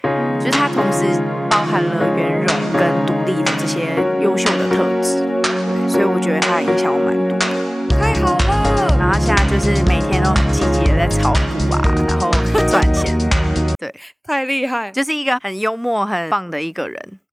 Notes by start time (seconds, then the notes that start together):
0.04 C#3 D#3 F3 G#3 C#4 D#4 F4 G#4 C#5
0.53 clap
0.78 C#3 D#4 F4 G#4 C#5
1.52 clap
2.00 C#3 D#4 F4 G#4 C#5
2.49 clap
2.74 C#3 D#4 F4 G#4 C#5
3.47 clap
3.97 F#3 A#3 C#4 F#4 A#4 C#5
4.47 clap
4.71 F#3 C#4 F#4 A#4 C#5
5.45 clap
5.94 F#3 C#4 F#4 A#4 C#5
6.43 clap
6.68 F#3 C#4 F#4 A#4 C#5
7.41 clap
7.90 C#2 C#3 D#3 F3 G#3 D#4 F4 G#4 C#5, kick, closed hi-hat
8.03 closed hi-hat
8.15 C#2, closed hi-hat
8.27 closed hi-hat
8.39 G#1, kick, clap, closed hi-hat
8.52 closed hi-hat
8.64 G#1 C#3 D#4 F4 G#4 C#5, closed hi-hat
8.77 closed hi-hat
8.89 C#2, kick, closed hi-hat
9.13 C#2, closed hi-hat
9.26 closed hi-hat
9.38 C#2, kick, clap, closed hi-hat
9.63 C#2, closed hi-hat
9.75 closed hi-hat
9.87 C#2 C#3 D#4 F4 G#4 C#5, kick, closed hi-hat
10.00 closed hi-hat
10.12 C#2, closed hi-hat
10.25 closed hi-hat
10.36 C#2, kick, clap, closed hi-hat
10.49 closed hi-hat
10.61 C#2 C#3 D#4 F4 G#4 C#5, closed hi-hat
10.74 closed hi-hat
10.86 G#1, kick, closed hi-hat
11.11 G#1, closed hi-hat
11.23 closed hi-hat
11.35 C#2, kick, clap, closed hi-hat
11.60 C#2, closed hi-hat
11.71 closed hi-hat
11.84 D#2 D#3 F#3 A#3 D#4 F#4 A#4 D#5, kick, closed hi-hat
11.97 closed hi-hat
12.09 D#2, closed hi-hat
12.20 closed hi-hat
12.33 A#1, kick, clap, closed hi-hat
12.46 closed hi-hat
12.58 A#1 D#3 D#4 F#4 A#4 D#5, closed hi-hat
12.71 closed hi-hat
12.82 D#2, kick, closed hi-hat
13.06 D#2, closed hi-hat
13.20 closed hi-hat
13.31 D#2, kick, clap, closed hi-hat
13.56 D#2, closed hi-hat
13.68 closed hi-hat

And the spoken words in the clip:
嗯、就是他同时包含了圆融跟独立的这些优秀的特质。对，所以我觉得他影响我蛮多的。太好了，然后现在就是每天都很积极的在炒股啊，然后赚钱，对，太厉害，就是一个很幽默、很棒的一个人。